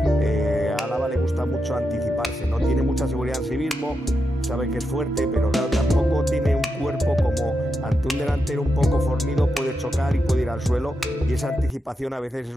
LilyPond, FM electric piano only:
\new Staff \with { instrumentName = "FM electric piano" } { \time 4/4 \key d \minor \tempo 4 = 82 << { r1 | r2. <e' c''>16 d''16 <g' e''>16 <e' c''>16~ | <e' c''>16 r2. r8. | r1 | } \\ { <d d' f' g' bes'>2.~ <d d' f' g' bes'>8 <c c' d' e' bes'>8~ | <c c' d' e' bes'>2.~ <c c' d' e' bes'>8 r8 | <d d' e' f' c''>1 | <d d' e' f' b' c''>1 | } >> }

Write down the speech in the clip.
eh, a Álava le gusta mucho anticiparse. No tiene mucha seguridad en sí mismo, sabe que es fuerte, pero claro, tampoco tiene un cuerpo como ante un delantero un poco fornido, puede chocar y puede ir al suelo, y esa anticipación a veces es